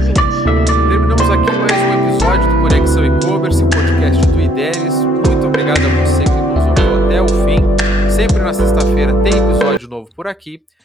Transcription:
Already playing: analog synth bass C2, tine electric piano C3 A#3 E4 D5, ambient pad C3 G3 D4 E4
0.16 analog synth bass D2, clean electric guitar D5, kick, closed hi-hat
0.45 analog synth bass D2, tine electric piano C3 A#3 E4 A4, clean electric guitar E5
0.67 ambient pad C4, clean electric guitar D5, closed hi-hat
1.17 tine electric piano C3 A#3 E4 D5, clean electric guitar C5, closed hi-hat
1.48 clean electric guitar A4, cross-stick
1.69 clean electric guitar G4, finger snap, closed hi-hat
2.20 analog synth bass A1, clean electric guitar B4, closed hi-hat
2.70 analog synth bass D2, tine electric piano D3 C4 E4 F#4 B4, ambient pad D3 C4 F#4 D5, kick, closed hi-hat
3.22 closed hi-hat
3.51 analog synth bass E2, clean electric guitar A4
3.72 finger snap, closed hi-hat
4.23 kick, closed hi-hat
4.73 closed hi-hat
5.24 tine electric piano D3 C4 E4 F#4 C5, kick, closed hi-hat
5.54 cross-stick
5.75 analog synth bass E2, finger snap, closed hi-hat
6.05 tine electric piano D5
6.26 tine electric piano F#5, kick, closed hi-hat
6.56 analog synth bass D2, tine electric piano E5
6.76 analog synth bass G1, tine electric piano G3 F4 A4 B4, ambient pad G3 F4 A4, kick, closed hi-hat
7.28 closed hi-hat
7.57 kick
7.78 finger snap, closed hi-hat
8.29 analog synth bass A1, kick, closed hi-hat
8.59 analog synth bass A1, tine electric piano G3 F4 A4 B4
8.80 closed hi-hat
9.31 tine electric piano G3 F4 A4 D5, closed hi-hat
9.61 cross-stick

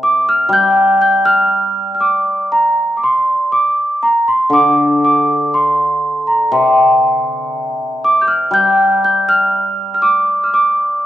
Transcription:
Already playing: hammered dulcimer C3
0.03 celesta D6
0.29 celesta F6
0.49 hammered dulcimer G3
0.53 celesta G6
1.02 celesta G6
1.25 celesta F6
1.95 celesta F6
2.00 celesta D6
2.52 celesta A#5
2.97 celesta D6
3.04 celesta C6
3.52 celesta D6
4.03 celesta A#5
4.28 celesta C6
4.50 hammered dulcimer D3, celesta D6
5.05 celesta D6
5.54 celesta C6
6.27 celesta A#5
6.52 hammered dulcimer C3, celesta C6
8.04 celesta D6
8.21 celesta G6
8.28 celesta F6
8.51 hammered dulcimer G3, celesta G6
9.05 celesta G6
9.29 celesta F6
9.94 celesta F6
10.02 celesta D6
10.44 celesta F6
10.54 celesta D6

